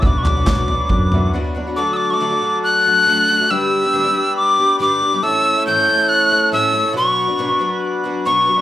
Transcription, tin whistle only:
0.01 0.07 E6 medium
0.06 0.19 D6 medium
0.18 0.24 C#6 medium
0.23 1.31 D6 medium
1.76 1.94 D6 medium
1.93 2.11 D6 medium
1.93 1.98 E6 medium
2.10 2.15 C#6 medium
2.10 2.59 D6 medium
2.64 3.52 F#6 loud
3.51 4.36 E6 loud
4.37 4.77 D6 loud
4.81 5.25 D6 loud
5.23 5.66 E6 loud
5.67 6.10 G6 loud
6.09 6.52 F#6 loud
6.53 6.93 E6 loud
6.97 7.79 C#6 medium
8.26 8.61 C#6 medium

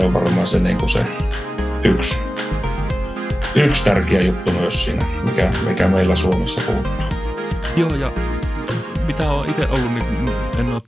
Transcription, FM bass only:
0.27 0.38 A#2 loud
0.53 0.64 G#1 loud
0.67 0.77 G1 loud
0.80 1.00 G#1 loud
1.20 1.41 G#1 loud
1.59 1.86 C2 medium
1.85 2.06 A#1 loud
2.51 2.61 G#1 loud
2.64 2.75 F1 loud
2.78 2.88 G1 medium
2.90 3.11 F1 loud
3.30 3.51 F1 loud
3.69 3.90 F1 loud
3.95 4.16 D#2 medium
4.48 4.59 F2 loud
4.74 4.85 F1 medium
4.88 4.98 C#2 medium
5.01 5.21 D#2 loud
5.41 5.62 D#2 medium
5.79 6.07 F2 medium
6.06 6.27 D#2 loud
6.72 6.82 C2 loud
6.85 6.96 G1 loud
6.99 7.09 G#1 loud
7.11 7.32 A#1 loud
7.51 7.72 A#1 loud
7.90 8.11 A#1 loud
8.16 8.37 A#1 loud
8.69 8.80 A#2 loud
8.95 9.06 G#1 loud
9.09 9.19 G1 loud
9.22 9.43 G#1 loud
9.62 9.83 G#1 medium
10.01 10.28 A#1 loud
10.27 10.48 G#1 loud

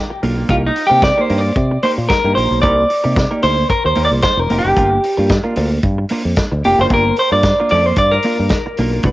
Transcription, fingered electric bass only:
0.23 0.43 B1 medium
0.49 0.69 C2 loud
0.91 1.11 C3 medium
1.30 1.50 G2 loud
1.56 1.76 C3 loud
1.98 2.07 A#2 medium
2.24 2.34 G2 medium
2.37 2.47 A#1 medium
2.51 2.63 B1 medium
2.63 2.83 C2 loud
3.05 3.25 C3 medium
3.44 3.64 D2 loud
3.85 3.94 D#2 medium
3.97 4.08 D#2 medium
4.11 4.21 C2 medium
4.37 4.47 E1 medium
4.51 4.61 F1 medium
4.64 4.74 F#1 medium
4.77 4.97 G1 loud
5.18 5.38 G2 medium
5.57 5.77 D2 loud
5.84 6.04 G2 loud
6.25 6.34 F2 medium
6.52 6.61 D2 medium
6.65 6.75 F1 medium
6.79 6.88 F#1 medium
6.90 7.11 G1 loud
7.32 7.52 G2 medium
7.72 7.92 F2 loud
7.97 8.18 G2 medium
8.39 8.49 G2 medium
8.79 8.98 B1 medium
9.04 9.12 C2 loud

